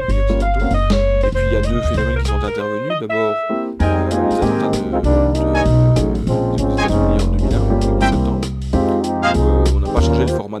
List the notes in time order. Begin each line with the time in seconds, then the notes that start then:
0.00 C5
0.08 G1 C#5, open hi-hat
0.29 G3 A#3 C#4 F4
0.40 F5, closed hi-hat
0.59 A#3 C4 C#4 F#4, open hi-hat
0.70 F#1, open hi-hat
0.74 D#5
0.90 C#5, snare, ride
1.21 C5, open hi-hat
1.32 F1 C5, open hi-hat
1.63 D#5, closed hi-hat
1.74 C2
1.83 D#2, open hi-hat
1.94 C2 C5, open hi-hat
2.16 A#4
2.25 G#4, cross-stick, closed hi-hat
2.44 A#4, muted upright bass stroke, open hi-hat
2.60 C5
2.90 D#5
3.10 E5
3.49 A#3 C4 E4 G4
3.80 F2 G3 G#3 C4 D#4 A#4 D#5 G5 G#5, open hi-hat
4.11 G#3 A#3 C4 D#4 F4 G4, closed hi-hat
4.31 muted upright bass stroke, open hi-hat
4.42 G#2 D#3 G#3 A#3 C4 D#4 G4, open hi-hat
4.73 C#2, cross-stick, closed hi-hat
4.93 G#3 C4 D#4 F4
5.03 C2 D#3 G3 A#3 D4, open hi-hat
5.35 G3 A#3 D4 D#4, closed hi-hat
5.54 A4 C#5 D#5 G#5, open hi-hat
5.65 B1, open hi-hat
5.96 A1 F#3 A3 C#4 D#4 G#4, cross-stick, closed hi-hat
6.15 open hi-hat
6.27 A#1 C#3 F3 G#3 C4, open hi-hat
6.58 G#1 F3 G#3 C4 C#4, closed hi-hat
6.77 C5 C#5 D#5 G#5, open hi-hat
6.88 F1 G#3 C4 C#4 D#4, open hi-hat
7.19 cross-stick, closed hi-hat
7.39 C3 F3 G#3 C#4, open hi-hat
7.50 G1 C#3 F3 G3 A#3, open hi-hat
7.70 G3 A#3 C#4 F4 G4
7.81 F3 G3 A#3 C4, closed hi-hat
8.00 G3 A#3 C4 E4 G4 A#4 C5 E5 G5, open hi-hat
8.12 C2, open hi-hat
8.43 cross-stick, closed hi-hat
8.61 open hi-hat
8.73 F2 G#3 C4 D#4 F4 G4, open hi-hat
9.04 F3 C4 D#4 G4, closed hi-hat
9.23 G#4 C5 D#5 F5, open hi-hat
9.34 C2 F3 C4 D#4 G#4, open hi-hat
9.65 cross-stick, closed hi-hat
9.85 D#3 G#3 C4 G4, muted upright bass stroke, open hi-hat
9.96 D#2 G3 C#4 F4 A#4, open hi-hat
10.27 A#3 F4 G4 C5, closed hi-hat